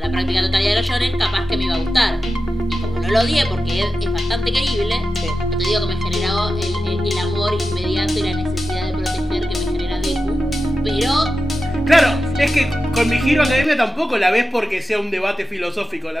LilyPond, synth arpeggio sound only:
\new Staff \with { instrumentName = "Synth arpeggio sound" } { \time 4/4 \key f \phrygian \tempo 4 = 123 f'16 c'''16 f'16 f'16 c'''16 f'16 f'16 c'''16 f'16 f'16 c'''16 f'16 f'16 c'''16 f'16 f'16 | c'''16 f'16 f'16 c'''16 f'16 f'16 c'''16 f'16 f'16 c'''16 f'16 f'16 c'''16 f'16 f'16 c'''16 | f'16 f'16 c'''16 f'16 f'16 c'''16 f'16 f'16 c'''16 f'16 f'16 c'''16 f'16 f'16 c'''16 f'16 | f'16 c'''16 f'16 f'16 c'''16 f'16 f'16 c'''16 f'16 f'16 c'''16 f'16 f'16 c'''16 f'16 f'16 |
ees'16 ges''16 ees'16 ees'16 ges''16 ees'16 ees'16 ges''16 ees'16 ees'16 ges''16 ees'16 ees'16 ges''16 ees'16 ees'16 | ges''16 ees'16 ees'16 ges''16 ees'16 ees'16 ges''16 ees'16 ees'16 ges''16 ees'16 ees'16 ges''16 ees'16 ees'16 ges''16 | ees'16 ees'16 ges''16 ees'16 ees'16 ges''16 ees'16 ees'16 ges''16 ees'16 ees'16 ges''16 ees'16 ees'16 ges''16 ees'16 | }